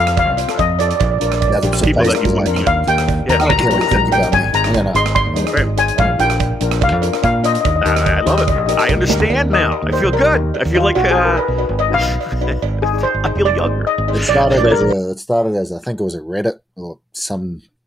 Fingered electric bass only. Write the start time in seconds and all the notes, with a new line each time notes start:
Already playing: F2
0.28 C2
0.59 F2
1.01 A#1
1.21 A#1
1.63 A#1
1.94 F2
2.25 G2
2.46 F2
2.67 D#2
2.87 D#2
3.29 D#2
3.61 A#1
3.92 A#1
4.33 G#1
4.53 G#1
4.94 G#1
5.26 D#2
5.57 G#1
5.99 A#1
6.19 A#1
6.61 A#1
6.92 F2
7.24 A#2
7.65 D#2
7.85 D#2
8.26 D#2
8.58 A#1
8.89 C2
9.10 D2
9.30 D#2
9.82 D#2
10.03 C2
10.34 D#2
10.65 D#2
10.96 B1
11.48 B1
11.69 G#1
12.00 B1
12.32 B1
12.62 G#1
13.14 G#1
13.35 F1
13.67 G#1
13.98 G#1
14.29 A#1
14.81 A#1